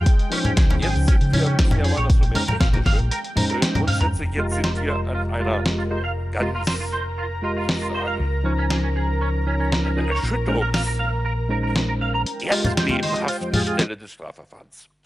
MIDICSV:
0, 0, Header, 1, 8, 480
1, 0, Start_track
1, 0, Key_signature, -4, "minor"
1, 0, Tempo, 508475
1, 59, Time_signature, 4, 2, 24, 8
1, 13105, End_track
2, 0, Start_track
2, 0, Title_t, "Analog synth pad"
2, 0, Program_c, 0, 89
2, 0, Note_on_c, 0, 56, 81
2, 0, Note_on_c, 0, 79, 85
2, 3897, Note_on_c, 0, 70, 80
2, 3899, Note_on_c, 0, 82, 81
2, 3908, Note_off_c, 0, 79, 0
2, 3909, Note_off_c, 0, 56, 0
2, 11575, Note_on_c, 0, 79, 82
2, 11578, Note_on_c, 0, 56, 85
2, 11588, Note_off_c, 0, 70, 0
2, 11589, Note_off_c, 0, 82, 0
2, 13105, Note_off_c, 0, 56, 0
2, 13105, Note_off_c, 0, 79, 0
2, 13105, End_track
3, 0, Start_track
3, 0, Title_t, "Flute"
3, 0, Program_c, 1, 73
3, 12297, Note_on_c, 1, 75, 87
3, 12488, Note_off_c, 1, 75, 0
3, 12538, Note_on_c, 1, 72, 78
3, 12617, Note_off_c, 1, 72, 0
3, 12662, Note_on_c, 1, 72, 73
3, 12737, Note_off_c, 1, 72, 0
3, 12780, Note_on_c, 1, 68, 82
3, 12858, Note_off_c, 1, 68, 0
3, 12901, Note_on_c, 1, 68, 69
3, 12976, Note_off_c, 1, 68, 0
3, 13105, End_track
4, 0, Start_track
4, 0, Title_t, "Clean electric guitar"
4, 0, Program_c, 2, 27
4, 302, Note_on_c, 2, 61, 73
4, 362, Note_off_c, 2, 61, 0
4, 424, Note_on_c, 2, 61, 97
4, 481, Note_off_c, 2, 61, 0
4, 541, Note_on_c, 2, 68, 77
4, 602, Note_off_c, 2, 68, 0
4, 661, Note_on_c, 2, 61, 78
4, 697, Note_off_c, 2, 61, 0
4, 778, Note_on_c, 2, 68, 75
4, 871, Note_off_c, 2, 68, 0
4, 1016, Note_on_c, 2, 61, 86
4, 1079, Note_off_c, 2, 61, 0
4, 1258, Note_on_c, 2, 61, 73
4, 1320, Note_off_c, 2, 61, 0
4, 1380, Note_on_c, 2, 61, 71
4, 1468, Note_off_c, 2, 61, 0
4, 1620, Note_on_c, 2, 61, 76
4, 1656, Note_off_c, 2, 61, 0
4, 1735, Note_on_c, 2, 68, 73
4, 1829, Note_off_c, 2, 68, 0
4, 1861, Note_on_c, 2, 73, 78
4, 1920, Note_off_c, 2, 73, 0
4, 2221, Note_on_c, 2, 70, 74
4, 2282, Note_off_c, 2, 70, 0
4, 2341, Note_on_c, 2, 70, 96
4, 2400, Note_off_c, 2, 70, 0
4, 2457, Note_on_c, 2, 77, 75
4, 2520, Note_off_c, 2, 77, 0
4, 2581, Note_on_c, 2, 70, 76
4, 2616, Note_off_c, 2, 70, 0
4, 2699, Note_on_c, 2, 77, 78
4, 2791, Note_off_c, 2, 77, 0
4, 2939, Note_on_c, 2, 70, 80
4, 3001, Note_off_c, 2, 70, 0
4, 3178, Note_on_c, 2, 70, 77
4, 3240, Note_off_c, 2, 70, 0
4, 3302, Note_on_c, 2, 70, 75
4, 3390, Note_off_c, 2, 70, 0
4, 3541, Note_on_c, 2, 70, 79
4, 3577, Note_off_c, 2, 70, 0
4, 3655, Note_on_c, 2, 77, 75
4, 3750, Note_off_c, 2, 77, 0
4, 3781, Note_on_c, 2, 82, 79
4, 3840, Note_off_c, 2, 82, 0
4, 4138, Note_on_c, 2, 65, 65
4, 4200, Note_off_c, 2, 65, 0
4, 4263, Note_on_c, 2, 65, 86
4, 4321, Note_off_c, 2, 65, 0
4, 4376, Note_on_c, 2, 72, 65
4, 4439, Note_off_c, 2, 72, 0
4, 4501, Note_on_c, 2, 65, 68
4, 4537, Note_off_c, 2, 65, 0
4, 4618, Note_on_c, 2, 72, 65
4, 4711, Note_off_c, 2, 72, 0
4, 4856, Note_on_c, 2, 65, 69
4, 4919, Note_off_c, 2, 65, 0
4, 5096, Note_on_c, 2, 65, 65
4, 5159, Note_off_c, 2, 65, 0
4, 5221, Note_on_c, 2, 65, 65
4, 5309, Note_off_c, 2, 65, 0
4, 5461, Note_on_c, 2, 65, 65
4, 5497, Note_off_c, 2, 65, 0
4, 5578, Note_on_c, 2, 72, 65
4, 5671, Note_off_c, 2, 72, 0
4, 5699, Note_on_c, 2, 77, 68
4, 5759, Note_off_c, 2, 77, 0
4, 6058, Note_on_c, 2, 65, 63
4, 6120, Note_off_c, 2, 65, 0
4, 6181, Note_on_c, 2, 65, 87
4, 6240, Note_off_c, 2, 65, 0
4, 6298, Note_on_c, 2, 72, 68
4, 6360, Note_off_c, 2, 72, 0
4, 6421, Note_on_c, 2, 65, 66
4, 6457, Note_off_c, 2, 65, 0
4, 6538, Note_on_c, 2, 72, 68
4, 6631, Note_off_c, 2, 72, 0
4, 6778, Note_on_c, 2, 65, 72
4, 6840, Note_off_c, 2, 65, 0
4, 7020, Note_on_c, 2, 65, 66
4, 7081, Note_off_c, 2, 65, 0
4, 7143, Note_on_c, 2, 65, 64
4, 7230, Note_off_c, 2, 65, 0
4, 7381, Note_on_c, 2, 65, 71
4, 7417, Note_off_c, 2, 65, 0
4, 7499, Note_on_c, 2, 72, 66
4, 7591, Note_off_c, 2, 72, 0
4, 7618, Note_on_c, 2, 77, 71
4, 7679, Note_off_c, 2, 77, 0
4, 7975, Note_on_c, 2, 61, 69
4, 8039, Note_off_c, 2, 61, 0
4, 8102, Note_on_c, 2, 61, 88
4, 8160, Note_off_c, 2, 61, 0
4, 8218, Note_on_c, 2, 68, 75
4, 8280, Note_off_c, 2, 68, 0
4, 8340, Note_on_c, 2, 61, 67
4, 8376, Note_off_c, 2, 61, 0
4, 8457, Note_on_c, 2, 68, 73
4, 8551, Note_off_c, 2, 68, 0
4, 8695, Note_on_c, 2, 61, 79
4, 8758, Note_off_c, 2, 61, 0
4, 8938, Note_on_c, 2, 61, 70
4, 9000, Note_off_c, 2, 61, 0
4, 9060, Note_on_c, 2, 61, 63
4, 9149, Note_off_c, 2, 61, 0
4, 9301, Note_on_c, 2, 61, 70
4, 9337, Note_off_c, 2, 61, 0
4, 9416, Note_on_c, 2, 68, 66
4, 9510, Note_off_c, 2, 68, 0
4, 9544, Note_on_c, 2, 73, 71
4, 9601, Note_off_c, 2, 73, 0
4, 9897, Note_on_c, 2, 70, 67
4, 9960, Note_off_c, 2, 70, 0
4, 10019, Note_on_c, 2, 70, 85
4, 10079, Note_off_c, 2, 70, 0
4, 10136, Note_on_c, 2, 77, 69
4, 10199, Note_off_c, 2, 77, 0
4, 10259, Note_on_c, 2, 70, 71
4, 10296, Note_off_c, 2, 70, 0
4, 10377, Note_on_c, 2, 77, 72
4, 10471, Note_off_c, 2, 77, 0
4, 10618, Note_on_c, 2, 70, 74
4, 10680, Note_off_c, 2, 70, 0
4, 10861, Note_on_c, 2, 70, 70
4, 10922, Note_off_c, 2, 70, 0
4, 10981, Note_on_c, 2, 70, 67
4, 11069, Note_off_c, 2, 70, 0
4, 11221, Note_on_c, 2, 70, 70
4, 11257, Note_off_c, 2, 70, 0
4, 11340, Note_on_c, 2, 77, 66
4, 11432, Note_off_c, 2, 77, 0
4, 11463, Note_on_c, 2, 82, 73
4, 11521, Note_off_c, 2, 82, 0
4, 11821, Note_on_c, 2, 65, 66
4, 11882, Note_off_c, 2, 65, 0
4, 11942, Note_on_c, 2, 65, 89
4, 12000, Note_off_c, 2, 65, 0
4, 12058, Note_on_c, 2, 72, 72
4, 12120, Note_off_c, 2, 72, 0
4, 12184, Note_on_c, 2, 65, 69
4, 12218, Note_off_c, 2, 65, 0
4, 12300, Note_on_c, 2, 72, 69
4, 12392, Note_off_c, 2, 72, 0
4, 12538, Note_on_c, 2, 65, 77
4, 12600, Note_off_c, 2, 65, 0
4, 12778, Note_on_c, 2, 65, 73
4, 12840, Note_off_c, 2, 65, 0
4, 12902, Note_on_c, 2, 65, 67
4, 12989, Note_off_c, 2, 65, 0
4, 13105, End_track
5, 0, Start_track
5, 0, Title_t, "Tine electric piano"
5, 0, Program_c, 3, 4
5, 285, Note_on_c, 3, 53, 90
5, 291, Note_on_c, 3, 61, 85
5, 298, Note_on_c, 3, 63, 84
5, 303, Note_on_c, 3, 72, 105
5, 1224, Note_off_c, 3, 53, 0
5, 1227, Note_off_c, 3, 61, 0
5, 1230, Note_off_c, 3, 63, 0
5, 1233, Note_off_c, 3, 72, 0
5, 1253, Note_on_c, 3, 53, 71
5, 1256, Note_on_c, 3, 61, 65
5, 1259, Note_on_c, 3, 63, 64
5, 1262, Note_on_c, 3, 73, 80
5, 1468, Note_off_c, 3, 53, 0
5, 1470, Note_off_c, 3, 61, 0
5, 1471, Note_off_c, 3, 63, 0
5, 1472, Note_off_c, 3, 73, 0
5, 1495, Note_on_c, 3, 53, 77
5, 1498, Note_on_c, 3, 61, 69
5, 1503, Note_on_c, 3, 63, 67
5, 1504, Note_on_c, 3, 72, 80
5, 1709, Note_off_c, 3, 53, 0
5, 1711, Note_off_c, 3, 61, 0
5, 1713, Note_off_c, 3, 63, 0
5, 1714, Note_off_c, 3, 72, 0
5, 1734, Note_on_c, 3, 53, 88
5, 1736, Note_on_c, 3, 61, 84
5, 1741, Note_on_c, 3, 63, 82
5, 1745, Note_on_c, 3, 72, 100
5, 1800, Note_off_c, 3, 53, 0
5, 1801, Note_off_c, 3, 61, 0
5, 1803, Note_off_c, 3, 63, 0
5, 1805, Note_off_c, 3, 72, 0
5, 2214, Note_on_c, 3, 56, 98
5, 2217, Note_on_c, 3, 61, 92
5, 2219, Note_on_c, 3, 63, 87
5, 2223, Note_on_c, 3, 72, 105
5, 2279, Note_off_c, 3, 56, 0
5, 2281, Note_off_c, 3, 61, 0
5, 2282, Note_off_c, 3, 63, 0
5, 2284, Note_off_c, 3, 72, 0
5, 3169, Note_on_c, 3, 56, 85
5, 3175, Note_on_c, 3, 61, 77
5, 3180, Note_on_c, 3, 63, 72
5, 3185, Note_on_c, 3, 72, 87
5, 3880, Note_off_c, 3, 56, 0
5, 3883, Note_off_c, 3, 61, 0
5, 3886, Note_off_c, 3, 63, 0
5, 3888, Note_off_c, 3, 72, 0
5, 4128, Note_on_c, 3, 56, 77
5, 4135, Note_on_c, 3, 65, 69
5, 4141, Note_on_c, 3, 67, 69
5, 4148, Note_on_c, 3, 75, 86
5, 5065, Note_off_c, 3, 56, 0
5, 5069, Note_off_c, 3, 65, 0
5, 5072, Note_off_c, 3, 67, 0
5, 5076, Note_off_c, 3, 75, 0
5, 5092, Note_on_c, 3, 56, 61
5, 5094, Note_on_c, 3, 65, 56
5, 5097, Note_on_c, 3, 67, 57
5, 5101, Note_on_c, 3, 77, 70
5, 5308, Note_off_c, 3, 56, 0
5, 5309, Note_off_c, 3, 65, 0
5, 5310, Note_off_c, 3, 67, 0
5, 5312, Note_off_c, 3, 77, 0
5, 5331, Note_on_c, 3, 56, 68
5, 5335, Note_on_c, 3, 65, 60
5, 5338, Note_on_c, 3, 67, 60
5, 5340, Note_on_c, 3, 75, 74
5, 5547, Note_off_c, 3, 56, 0
5, 5549, Note_off_c, 3, 65, 0
5, 5550, Note_off_c, 3, 67, 0
5, 5551, Note_off_c, 3, 75, 0
5, 5570, Note_on_c, 3, 56, 82
5, 5574, Note_on_c, 3, 65, 74
5, 5577, Note_on_c, 3, 67, 73
5, 5581, Note_on_c, 3, 75, 90
5, 5638, Note_off_c, 3, 56, 0
5, 5640, Note_off_c, 3, 65, 0
5, 5641, Note_off_c, 3, 67, 0
5, 5643, Note_off_c, 3, 75, 0
5, 6048, Note_on_c, 3, 56, 84
5, 6051, Note_on_c, 3, 65, 77
5, 6054, Note_on_c, 3, 67, 80
5, 6058, Note_on_c, 3, 75, 96
5, 6117, Note_off_c, 3, 56, 0
5, 6118, Note_off_c, 3, 65, 0
5, 6120, Note_off_c, 3, 67, 0
5, 6122, Note_off_c, 3, 75, 0
5, 7005, Note_on_c, 3, 56, 71
5, 7011, Note_on_c, 3, 65, 68
5, 7017, Note_on_c, 3, 67, 65
5, 7024, Note_on_c, 3, 75, 80
5, 7718, Note_off_c, 3, 56, 0
5, 7721, Note_off_c, 3, 65, 0
5, 7724, Note_off_c, 3, 67, 0
5, 7727, Note_off_c, 3, 75, 0
5, 7965, Note_on_c, 3, 53, 85
5, 7971, Note_on_c, 3, 61, 74
5, 7977, Note_on_c, 3, 63, 76
5, 7984, Note_on_c, 3, 72, 91
5, 8904, Note_off_c, 3, 53, 0
5, 8907, Note_off_c, 3, 61, 0
5, 8910, Note_off_c, 3, 63, 0
5, 8913, Note_off_c, 3, 72, 0
5, 8932, Note_on_c, 3, 53, 64
5, 8935, Note_on_c, 3, 61, 61
5, 8939, Note_on_c, 3, 63, 59
5, 8940, Note_on_c, 3, 73, 75
5, 9147, Note_off_c, 3, 53, 0
5, 9149, Note_off_c, 3, 61, 0
5, 9151, Note_off_c, 3, 63, 0
5, 9152, Note_off_c, 3, 73, 0
5, 9170, Note_on_c, 3, 53, 70
5, 9173, Note_on_c, 3, 61, 61
5, 9175, Note_on_c, 3, 63, 61
5, 9179, Note_on_c, 3, 72, 75
5, 9386, Note_off_c, 3, 53, 0
5, 9388, Note_off_c, 3, 61, 0
5, 9389, Note_off_c, 3, 63, 0
5, 9391, Note_off_c, 3, 72, 0
5, 9410, Note_on_c, 3, 53, 84
5, 9412, Note_on_c, 3, 61, 78
5, 9416, Note_on_c, 3, 63, 74
5, 9418, Note_on_c, 3, 72, 90
5, 9477, Note_off_c, 3, 53, 0
5, 9479, Note_off_c, 3, 61, 0
5, 9481, Note_off_c, 3, 63, 0
5, 9482, Note_off_c, 3, 72, 0
5, 9892, Note_on_c, 3, 56, 91
5, 9895, Note_on_c, 3, 61, 86
5, 9899, Note_on_c, 3, 63, 79
5, 9901, Note_on_c, 3, 72, 104
5, 9959, Note_off_c, 3, 56, 0
5, 9960, Note_off_c, 3, 61, 0
5, 9962, Note_off_c, 3, 63, 0
5, 9963, Note_off_c, 3, 72, 0
5, 10845, Note_on_c, 3, 56, 78
5, 10852, Note_on_c, 3, 61, 70
5, 10858, Note_on_c, 3, 63, 73
5, 10864, Note_on_c, 3, 72, 80
5, 11558, Note_off_c, 3, 56, 0
5, 11561, Note_off_c, 3, 61, 0
5, 11564, Note_off_c, 3, 63, 0
5, 11567, Note_off_c, 3, 72, 0
5, 11808, Note_on_c, 3, 56, 85
5, 11815, Note_on_c, 3, 65, 77
5, 11821, Note_on_c, 3, 67, 79
5, 11828, Note_on_c, 3, 75, 94
5, 12745, Note_off_c, 3, 56, 0
5, 12749, Note_off_c, 3, 65, 0
5, 12752, Note_off_c, 3, 67, 0
5, 12755, Note_off_c, 3, 75, 0
5, 12769, Note_on_c, 3, 56, 69
5, 12772, Note_on_c, 3, 65, 60
5, 12776, Note_on_c, 3, 67, 60
5, 12780, Note_on_c, 3, 77, 78
5, 12986, Note_off_c, 3, 56, 0
5, 12988, Note_off_c, 3, 65, 0
5, 12989, Note_off_c, 3, 67, 0
5, 12991, Note_off_c, 3, 77, 0
5, 13011, Note_on_c, 3, 56, 68
5, 13013, Note_on_c, 3, 65, 64
5, 13017, Note_on_c, 3, 67, 61
5, 13020, Note_on_c, 3, 75, 80
5, 13105, Note_off_c, 3, 56, 0
5, 13105, Note_off_c, 3, 65, 0
5, 13105, Note_off_c, 3, 67, 0
5, 13105, Note_off_c, 3, 75, 0
5, 13105, End_track
6, 0, Start_track
6, 0, Title_t, "Fingered electric bass"
6, 0, Program_c, 4, 33
6, 540, Note_on_c, 4, 37, 96
6, 730, Note_off_c, 4, 37, 0
6, 778, Note_on_c, 4, 32, 87
6, 875, Note_off_c, 4, 32, 0
6, 902, Note_on_c, 4, 37, 100
6, 994, Note_off_c, 4, 37, 0
6, 1143, Note_on_c, 4, 49, 74
6, 1460, Note_off_c, 4, 49, 0
6, 1622, Note_on_c, 4, 41, 96
6, 1810, Note_off_c, 4, 41, 0
6, 1863, Note_on_c, 4, 34, 92
6, 2179, Note_off_c, 4, 34, 0
6, 2459, Note_on_c, 4, 34, 97
6, 2649, Note_off_c, 4, 34, 0
6, 2699, Note_on_c, 4, 32, 88
6, 2796, Note_off_c, 4, 32, 0
6, 2821, Note_on_c, 4, 34, 96
6, 2913, Note_off_c, 4, 34, 0
6, 3897, Note_on_c, 4, 29, 74
6, 7715, Note_off_c, 4, 29, 0
6, 7736, Note_on_c, 4, 37, 81
6, 9634, Note_off_c, 4, 37, 0
6, 9659, Note_on_c, 4, 34, 81
6, 11556, Note_off_c, 4, 34, 0
6, 12058, Note_on_c, 4, 29, 94
6, 12248, Note_off_c, 4, 29, 0
6, 12297, Note_on_c, 4, 39, 88
6, 12395, Note_off_c, 4, 39, 0
6, 12420, Note_on_c, 4, 29, 88
6, 12513, Note_off_c, 4, 29, 0
6, 12659, Note_on_c, 4, 41, 72
6, 12978, Note_off_c, 4, 41, 0
6, 13105, End_track
7, 0, Start_track
7, 0, Title_t, "Muted fingered electric bass strokes"
7, 422, Note_on_c, 9, 29, 41
7, 516, Note_off_c, 9, 29, 0
7, 1019, Note_on_c, 9, 29, 41
7, 1114, Note_off_c, 9, 29, 0
7, 2341, Note_on_c, 9, 29, 42
7, 2435, Note_off_c, 9, 29, 0
7, 12538, Note_on_c, 9, 29, 38
7, 12632, Note_off_c, 9, 29, 0
7, 13105, End_track
8, 0, Start_track
8, 0, Title_t, "Drums"
8, 58, Note_on_c, 9, 42, 90
8, 59, Note_on_c, 9, 36, 110
8, 152, Note_off_c, 9, 42, 0
8, 154, Note_off_c, 9, 36, 0
8, 183, Note_on_c, 9, 42, 39
8, 277, Note_off_c, 9, 42, 0
8, 299, Note_on_c, 9, 46, 96
8, 393, Note_off_c, 9, 46, 0
8, 423, Note_on_c, 9, 42, 40
8, 423, Note_on_c, 9, 64, 73
8, 517, Note_off_c, 9, 42, 0
8, 517, Note_off_c, 9, 64, 0
8, 538, Note_on_c, 9, 38, 119
8, 538, Note_on_c, 9, 42, 98
8, 540, Note_on_c, 9, 36, 118
8, 632, Note_off_c, 9, 42, 0
8, 633, Note_off_c, 9, 38, 0
8, 634, Note_off_c, 9, 36, 0
8, 662, Note_on_c, 9, 42, 41
8, 666, Note_on_c, 9, 63, 92
8, 757, Note_off_c, 9, 42, 0
8, 760, Note_off_c, 9, 63, 0
8, 778, Note_on_c, 9, 46, 84
8, 872, Note_off_c, 9, 46, 0
8, 904, Note_on_c, 9, 42, 36
8, 998, Note_off_c, 9, 42, 0
8, 1019, Note_on_c, 9, 42, 99
8, 1020, Note_on_c, 9, 36, 113
8, 1113, Note_off_c, 9, 42, 0
8, 1114, Note_off_c, 9, 36, 0
8, 1142, Note_on_c, 9, 42, 42
8, 1236, Note_off_c, 9, 42, 0
8, 1259, Note_on_c, 9, 64, 70
8, 1260, Note_on_c, 9, 46, 91
8, 1354, Note_off_c, 9, 46, 0
8, 1354, Note_off_c, 9, 64, 0
8, 1383, Note_on_c, 9, 42, 39
8, 1477, Note_off_c, 9, 42, 0
8, 1499, Note_on_c, 9, 38, 124
8, 1499, Note_on_c, 9, 42, 101
8, 1500, Note_on_c, 9, 36, 112
8, 1593, Note_off_c, 9, 38, 0
8, 1593, Note_off_c, 9, 42, 0
8, 1594, Note_off_c, 9, 36, 0
8, 1615, Note_on_c, 9, 64, 99
8, 1624, Note_on_c, 9, 42, 40
8, 1710, Note_off_c, 9, 64, 0
8, 1718, Note_off_c, 9, 42, 0
8, 1740, Note_on_c, 9, 46, 83
8, 1835, Note_off_c, 9, 46, 0
8, 1864, Note_on_c, 9, 42, 42
8, 1958, Note_off_c, 9, 42, 0
8, 1979, Note_on_c, 9, 42, 92
8, 1980, Note_on_c, 9, 36, 115
8, 2074, Note_off_c, 9, 36, 0
8, 2074, Note_off_c, 9, 42, 0
8, 2103, Note_on_c, 9, 42, 40
8, 2198, Note_off_c, 9, 42, 0
8, 2220, Note_on_c, 9, 46, 98
8, 2220, Note_on_c, 9, 63, 83
8, 2314, Note_off_c, 9, 46, 0
8, 2315, Note_off_c, 9, 63, 0
8, 2343, Note_on_c, 9, 42, 41
8, 2346, Note_on_c, 9, 64, 74
8, 2438, Note_off_c, 9, 42, 0
8, 2440, Note_off_c, 9, 64, 0
8, 2459, Note_on_c, 9, 36, 117
8, 2460, Note_on_c, 9, 38, 127
8, 2460, Note_on_c, 9, 42, 104
8, 2554, Note_off_c, 9, 36, 0
8, 2554, Note_off_c, 9, 42, 0
8, 2555, Note_off_c, 9, 38, 0
8, 2582, Note_on_c, 9, 63, 87
8, 2584, Note_on_c, 9, 42, 40
8, 2676, Note_off_c, 9, 63, 0
8, 2679, Note_off_c, 9, 42, 0
8, 2698, Note_on_c, 9, 63, 56
8, 2699, Note_on_c, 9, 36, 57
8, 2700, Note_on_c, 9, 46, 86
8, 2701, Note_on_c, 9, 38, 63
8, 2792, Note_off_c, 9, 63, 0
8, 2793, Note_off_c, 9, 36, 0
8, 2794, Note_off_c, 9, 46, 0
8, 2795, Note_off_c, 9, 38, 0
8, 2823, Note_on_c, 9, 42, 38
8, 2917, Note_off_c, 9, 42, 0
8, 2940, Note_on_c, 9, 42, 101
8, 3034, Note_off_c, 9, 42, 0
8, 3063, Note_on_c, 9, 42, 44
8, 3157, Note_off_c, 9, 42, 0
8, 3178, Note_on_c, 9, 64, 85
8, 3179, Note_on_c, 9, 46, 97
8, 3273, Note_off_c, 9, 64, 0
8, 3274, Note_off_c, 9, 46, 0
8, 3302, Note_on_c, 9, 42, 40
8, 3397, Note_off_c, 9, 42, 0
8, 3419, Note_on_c, 9, 42, 100
8, 3420, Note_on_c, 9, 38, 125
8, 3514, Note_off_c, 9, 38, 0
8, 3514, Note_off_c, 9, 42, 0
8, 3542, Note_on_c, 9, 42, 40
8, 3542, Note_on_c, 9, 48, 53
8, 3542, Note_on_c, 9, 64, 104
8, 3636, Note_off_c, 9, 64, 0
8, 3637, Note_off_c, 9, 42, 0
8, 3637, Note_off_c, 9, 48, 0
8, 3659, Note_on_c, 9, 46, 88
8, 3659, Note_on_c, 9, 47, 80
8, 3753, Note_off_c, 9, 46, 0
8, 3753, Note_off_c, 9, 47, 0
8, 3783, Note_on_c, 9, 42, 42
8, 3783, Note_on_c, 9, 45, 82
8, 3877, Note_off_c, 9, 42, 0
8, 3877, Note_off_c, 9, 45, 0
8, 4379, Note_on_c, 9, 38, 109
8, 4473, Note_off_c, 9, 38, 0
8, 5340, Note_on_c, 9, 38, 118
8, 5434, Note_off_c, 9, 38, 0
8, 6298, Note_on_c, 9, 38, 113
8, 6392, Note_off_c, 9, 38, 0
8, 7259, Note_on_c, 9, 38, 118
8, 7353, Note_off_c, 9, 38, 0
8, 8217, Note_on_c, 9, 38, 116
8, 8312, Note_off_c, 9, 38, 0
8, 9179, Note_on_c, 9, 38, 110
8, 9273, Note_off_c, 9, 38, 0
8, 10139, Note_on_c, 9, 38, 116
8, 10234, Note_off_c, 9, 38, 0
8, 11098, Note_on_c, 9, 38, 116
8, 11193, Note_off_c, 9, 38, 0
8, 11578, Note_on_c, 9, 42, 73
8, 11672, Note_off_c, 9, 42, 0
8, 11703, Note_on_c, 9, 42, 34
8, 11797, Note_off_c, 9, 42, 0
8, 11818, Note_on_c, 9, 46, 99
8, 11912, Note_off_c, 9, 46, 0
8, 11936, Note_on_c, 9, 64, 85
8, 11941, Note_on_c, 9, 42, 52
8, 12031, Note_off_c, 9, 64, 0
8, 12035, Note_off_c, 9, 42, 0
8, 12058, Note_on_c, 9, 38, 125
8, 12058, Note_on_c, 9, 42, 83
8, 12152, Note_off_c, 9, 42, 0
8, 12153, Note_off_c, 9, 38, 0
8, 12170, Note_on_c, 9, 63, 83
8, 12264, Note_off_c, 9, 63, 0
8, 12297, Note_on_c, 9, 46, 84
8, 12392, Note_off_c, 9, 46, 0
8, 12421, Note_on_c, 9, 42, 49
8, 12515, Note_off_c, 9, 42, 0
8, 12538, Note_on_c, 9, 42, 80
8, 12632, Note_off_c, 9, 42, 0
8, 12776, Note_on_c, 9, 64, 82
8, 12778, Note_on_c, 9, 46, 93
8, 12871, Note_off_c, 9, 64, 0
8, 12872, Note_off_c, 9, 46, 0
8, 12901, Note_on_c, 9, 42, 49
8, 12996, Note_off_c, 9, 42, 0
8, 13017, Note_on_c, 9, 42, 81
8, 13018, Note_on_c, 9, 38, 121
8, 13105, Note_off_c, 9, 38, 0
8, 13105, Note_off_c, 9, 42, 0
8, 13105, End_track
0, 0, End_of_file